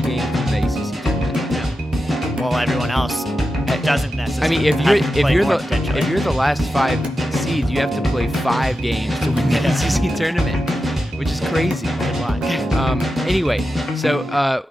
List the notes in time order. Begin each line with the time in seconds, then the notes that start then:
Already playing: D#2
0.04 C3 F#3 A#3 C#4 F4, high conga
0.17 G#5, snare, closed hi-hat, claves, shekere
0.34 C#3, snare, low conga
0.46 C#2 F#5, closed hi-hat, shekere
0.62 F#3 A#3 C#4 F4, kick, high conga
0.75 G#2 D#5, closed hi-hat, high conga, low conga, claves, shekere
0.91 muted fingered electric bass stroke, snare, closed hi-hat
1.05 D#2 D#3 F#3 A#3 C#4 F4, kick, closed hi-hat, shekere
1.21 C#3, kick, snare, claves
1.35 F3, snare, closed hi-hat, high conga, shekere
1.50 D#2, snare, closed hi-hat, high conga
1.63 kick, snare, closed hi-hat, shekere
1.79 D#2, claves
1.93 kick, open hi-hat, high conga, low conga, shekere
2.08 F#3 A#3 C#4 F4, snare, closed hi-hat
2.22 D#2 D#3, closed hi-hat, claves, shekere
2.38 C3, high conga
2.51 D#2, snare, closed hi-hat, claves, shekere
2.66 C#3 F#3 A#3 C#4 F4, snare, closed hi-hat, low conga
2.80 closed hi-hat, shekere
2.96 D#2, kick, high conga
3.09 F#3 A#3 C#4 G#4, closed hi-hat, low conga, claves, shekere
3.26 G#2, closed hi-hat
3.38 D#2 D#3, kick, closed hi-hat, shekere
3.55 C#3, kick, claves
3.68 F3, snare, closed hi-hat, high conga, shekere
3.83 D#3, snare, closed hi-hat, high conga
3.97 kick, closed hi-hat, shekere
4.12 C#2, claves
4.26 open hi-hat, high conga, low conga, shekere
4.42 snare
4.54 D#2 D#3, closed hi-hat, high conga, claves, shekere
4.70 C3 F#3 A#3 C#4 F4, high conga
4.84 snare, closed hi-hat, claves, shekere
5.00 C#3, snare, low conga
5.13 C#2, closed hi-hat, shekere
5.29 F#3 A#3 C#4 F#4, kick, high conga
5.42 G#2, closed hi-hat, high conga, low conga, claves, shekere
5.59 muted fingered electric bass stroke, snare, closed hi-hat
5.71 D#2 D#3 F#3 A#3 C#4 F4, kick, closed hi-hat, shekere
5.87 C#3, kick, snare, claves
6.01 F3, snare, closed hi-hat, high conga, shekere
6.16 D#2, snare, closed hi-hat
6.30 kick, closed hi-hat, shekere
6.45 D#2, claves
6.59 kick, open hi-hat, high conga, low conga, shekere
6.75 F#3 A#3 C#4 F4, snare, closed hi-hat
6.88 D#2 D#3, closed hi-hat, high conga, claves, shekere
7.04 C3, high conga
7.17 D#2, snare, closed hi-hat, claves, shekere
7.33 C#3 F#3 A#3 C#4 F4, snare, closed hi-hat, low conga
7.46 snare, closed hi-hat, shekere
7.62 D#2, kick, high conga
7.75 F#3 A#3 C#4 F4, closed hi-hat, high conga, low conga, claves, shekere
7.91 G#2, closed hi-hat
8.05 D#2, muted clean electric guitar stroke, kick, closed hi-hat, shekere
8.21 C#3, kick, claves
8.34 F3, snare, closed hi-hat, high conga, shekere
8.50 D#3, snare, closed hi-hat
8.63 kick, snare, closed hi-hat, shekere
8.78 C#2, claves
8.92 open hi-hat, high conga, low conga, shekere
9.09 snare
9.21 D#2 D#3, closed hi-hat, high conga, claves, shekere
9.36 C3 F#3 A#3 C#4 F4, snare, high conga
9.51 D#5, snare, closed hi-hat, claves, shekere
9.67 C#3, snare, low conga
9.79 C#2 F#5, snare, closed hi-hat, shekere
9.94 F#3 A#3 C#4 F4 G#5, kick, high conga
10.09 G#2, closed hi-hat, high conga, low conga, claves, shekere
10.24 muted fingered electric bass stroke, closed hi-hat
10.37 D#2 D#3 F#3 A#3 C#4 F4, kick, closed hi-hat, shekere
10.54 C#3, kick, claves
10.67 F3, snare, closed hi-hat, high conga, shekere
10.83 D#2, snare, closed hi-hat
10.96 kick, closed hi-hat, shekere
11.12 D#2, claves
11.26 kick, open hi-hat, high conga, low conga, shekere
11.40 F#3 A#3 C#4 F4, snare, closed hi-hat
11.55 D#2 D#3, closed hi-hat, claves, shekere
11.71 C3, high conga
11.84 D#2, snare, closed hi-hat, claves, shekere
11.98 C#3 F#3 A#3 C#4 F4, snare, closed hi-hat, low conga
12.13 snare, closed hi-hat, shekere
12.29 D#2, kick, high conga
12.41 F#3 A#3 C#4 F4, closed hi-hat, high conga, low conga, claves, shekere
12.58 G#2, closed hi-hat
12.70 D#2 D#3, kick, closed hi-hat, shekere
12.87 C#3, kick, claves
13.00 F3, snare, closed hi-hat, high conga, shekere
13.16 D#3, snare, closed hi-hat, high conga
13.28 kick, snare, closed hi-hat, shekere
13.45 C#2, claves
13.58 open hi-hat, high conga, low conga, shekere
13.75 snare
13.88 D#3
14.03 C3 F#3 A#3 C#4 F4
14.33 muted clean electric guitar stroke